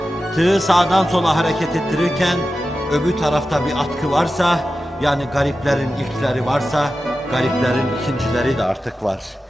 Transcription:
0.00 A1 A3 C#4 F#4 C#5 C#6
0.10 C#4 C#5
0.21 E4 F#4 A4 F#5 F#6
0.32 C#4 C#5
0.43 G#1 G#3 E4 B4 E5 E6
0.54 B3 G#4
0.65 G#3 B4
0.76 B3 D4 G#4 D5 D6
0.87 A1 A3 C#4 E4 A4 C#5 C#6
0.97 C#4 E4 C#5 E5 E6
1.09 F#3 E4 F#4 A4 F#5
1.20 G#3 C#4 G#4 C#5 G#5
1.30 A3 E4 A4 C#5 A5
1.44 C#4 C#5
1.54 E4 A4
1.64 B3 C#4 B4 C#5 B5
1.74 F#1 A3 F#4 A4 C#5 A5
1.87 C#4 F#4
1.96 A3 D4 A4 D5 D6
2.08 C#4 F#4
2.19 A3 C#4 A4 C#5 C#6
2.30 C#4 F#4
2.41 A3 A4
2.52 B3 C#4 F#4 B4 B5
2.63 D2 A3 B3 A4 D5 A5
2.74 C#4 D4 B4 C#5 C#6
2.86 B3 A4 B4 B5
2.98 D4 B4
3.09 A3 B3 F#4 A4 D5 A5
3.20 D4 B4
3.31 B3 A4
3.42 D4 B4
3.53 E2 G#3 B3 G#4 B4 B5
3.66 B3 B4
3.78 G#3 G#4
3.88 B3 C#4 B4 C#5 C#6
4.00 F#2 A3 B3 F#4 A4 B4 D5 B5
4.13 D4 F#4
4.23 A3 F#4 A4 A5
4.37 D4 F#4
4.48 E2 E3 A3 C#4 E4 A4 C#5 E5
4.60 C#4 C#5
4.72 E4 A4
4.85 C#4 C#5
4.97 E2 G#3 G#4 B4
5.05 E2
5.09 E2 B3 B4
5.21 E2 G#3 G#4 C#5
5.30 E2 B3 B4
5.37 E2
5.45 A1 E3 C#4 C#5 E5
5.67 A3 E4 C#5 A5 C#6
5.91 F#3 B4 F#5
6.13 E3 A3 E4 C#5 E5 C#6
6.36 F#3 D4 A4 B4 F#5
6.59 F#3 B3 B4 D6
6.70 E3 E5
6.81 D3 D5
7.05 F#3 B3 B4 D6
7.27 G#1 E3 B3 E4 B4 C#5 E5 E6
7.50 B3 B5
7.72 G#3 B3 E4 B4 G#5 E6
7.95 F#3 D4 F#5
8.18 E1 E2 E3 A3 C#4 E4 A4 C#5 E5 E6

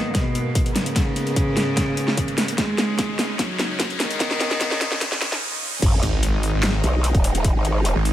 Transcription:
Already playing: G#2 G#3 A#3 B3, riser
0.15 B2, kick, snare, closed hi-hat
0.35 closed hi-hat
0.55 kick, closed hi-hat
0.66 closed hi-hat
0.76 C#3, snare, open hi-hat
0.86 closed hi-hat
0.96 kick, snare, closed hi-hat
1.16 closed hi-hat
1.27 closed hi-hat
1.36 kick, closed hi-hat
1.57 snare, open hi-hat
1.77 kick, snare, closed hi-hat
1.97 closed hi-hat
2.08 snare
2.17 kick, closed hi-hat
2.28 closed hi-hat
2.38 snare, open hi-hat
2.48 closed hi-hat
2.58 C#3 G#3 C#4 D#4, kick, snare, closed hi-hat
2.78 snare, closed hi-hat
2.99 kick, snare, closed hi-hat
3.19 snare, open hi-hat
3.39 F#3, kick, snare, closed hi-hat
3.59 snare, closed hi-hat
3.80 kick, snare, closed hi-hat
3.90 closed hi-hat
4.00 D#3, snare, open hi-hat
4.11 closed hi-hat
4.20 kick, snare, closed hi-hat
4.31 snare
4.40 snare, closed hi-hat
4.51 snare, closed hi-hat
4.61 kick, snare, closed hi-hat
4.71 snare
4.81 snare, open hi-hat
4.92 snare
5.01 kick, snare, closed hi-hat
5.12 snare
5.22 snare, closed hi-hat
5.32 snare
5.82 G#1 D#3 G#3 D#4, kick, closed hi-hat, crash, sub drop
6.03 G#1, closed hi-hat
6.23 closed hi-hat
6.33 G#1
6.43 open hi-hat
6.54 G#1
6.63 snare, clap, closed hi-hat
6.84 B1, closed hi-hat
7.04 closed hi-hat
7.15 D#1, kick, closed hi-hat
7.24 open hi-hat
7.35 closed hi-hat
7.44 kick, closed hi-hat
7.55 G#1
7.65 closed hi-hat
7.85 closed hi-hat
7.96 G#1
8.05 open hi-hat

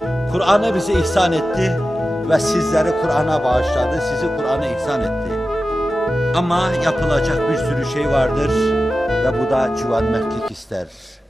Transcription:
Already playing: E3 G#3
0.04 B1 B4
0.28 E3 G#3 B3 E4 B4
0.48 E2 C5
0.72 E3 G#3 B3 E4
0.94 E2 B4
1.02 A4
1.10 B4
1.15 E3 G#3 B3 E4
1.35 E3 G#3 B3 E4 A4
1.50 B4 C5
1.54 B1
1.77 E3 G#3 B3 E4 G#4
1.99 A1 B4
2.23 E3 G#3 B3 E4 G#4
2.43 D2 G#4
2.66 F3 A3 D4 F4
2.84 F3 A3 D4 F4 A4
3.04 A1 B4
3.30 F3 A3 D4 F4 B4
3.51 D2 C5
3.68 D5
3.77 F3 A3 D4 F4
3.83 C5
3.96 A1 B4
4.18 E3 A3 C4 E4
4.37 E3 A3 C4 E4 A4
4.56 E2 C5
4.81 E3 A3 C4 E4
4.85 A4
5.00 A1
5.05 B4
5.29 E3 A3 C4 E4 A4
5.47 E1 G#4
5.55 A4
5.63 G#4
5.69 E3 G#3 B3 E4
5.89 E3 G#3 B3 E4 A4
6.07 B1 B4
6.35 E3 G#3 B3 E4
6.52 E1 C5
6.79 E3 G#3 B3 E4
6.96 E1 B4
7.21 E3 G#3 B3 E4
7.38 E3 G#3 B3 A4
7.42 E4
7.57 B1 B4
7.65 A4
7.72 B4
7.83 E3 G#3 B3 E4 G#4
8.03 E1 B4
8.27 E3 G#3 B3 E4 G#4
8.47 D2 A4
8.69 F3 A3 D4 F4
8.90 F3 A3 D4 F4 C5
9.08 A1 B4
9.32 F3 A3 D4 F4 A4
9.53 D2 G#4
9.79 F3 A3 D4 F4
9.98 D2 A4
10.22 F3 A3 D4 F4 G#4
10.40 F3 A3 D4 F4 G#4

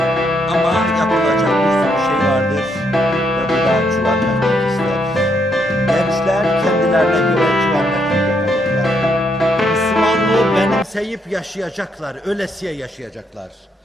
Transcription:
Already playing: C2 E3 E4 E5
0.16 E3 E4 E5
0.54 E3 E4 E5
0.71 F2 A3 A4 C5
1.09 A3 E4 A4 C5
1.27 C2
1.46 G3 D4 G4 B4
1.82 E3 C4 E4 E5
2.19 G1 C4 C5 D5
2.57 B1 C4 C5 D5
2.75 C2
2.93 E3 E4 E5
3.12 E3 E4 E5
3.49 E3 E4 E5
3.67 F2 A3 A4 C5
4.05 A3 A4 C5
4.22 C2
4.42 G3 G4 B4
4.79 E3 E4 E5
5.14 G1 C4 C5 D5
5.52 B1 C4 C5 D5
5.70 C2
5.88 E3 E4 E5
6.07 E3 E4 E5
6.43 E3 E4 E5
6.62 F2 A3 C4 A4 C5
6.99 A3 F4 A4 C5
7.17 C2
7.37 G3 E4 G4 B4
7.74 E3 D4 E4 E5
8.10 G1 C4 C5 D5
8.47 B1 C4 C5 D5
8.66 C2
8.84 E3 E4 E5
9.03 E3 E4 E5
9.40 E3 E4 E5
9.59 F2 A3 A4 C5
9.95 A3 E4 A4 C5
10.15 C2
10.34 G3 G4 B4
10.51 D4
10.69 E3 C4 E4 E5

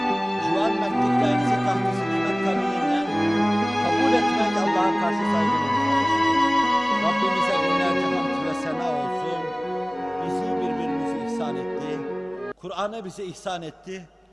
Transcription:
Already playing: B3 G4 A5
0.09 G3
0.38 E3
0.65 G3
0.90 B2 B3 G5
1.20 D4
1.47 B3
1.74 G3
1.98 E3 E5
2.28 G3
2.54 B3 G5
2.82 D4
3.07 G#2 E3 G#4 G#5
3.35 G#3
3.62 B3
3.88 E4
4.13 B3
4.40 G#3
4.65 E3 A#5
4.94 G#3
5.20 G#2 G#3 C#5 B5
5.48 B3
5.76 C#4
6.04 E4
6.35 C#4
6.63 B3
6.91 G#3
7.22 B3
7.49 F#2 G#5
7.53 D#3
7.83 F#3
8.12 B3
8.42 D#4
8.72 B3 B4 F#5
9.02 F#3
9.32 D#3
9.63 F#3
9.94 F#2 C#3
9.98 A#4
10.25 F#3
10.55 A#3
10.87 C#4
11.16 A#3
11.46 F#3
11.76 C#3
12.07 F#3
12.37 B2 G#4 D#5

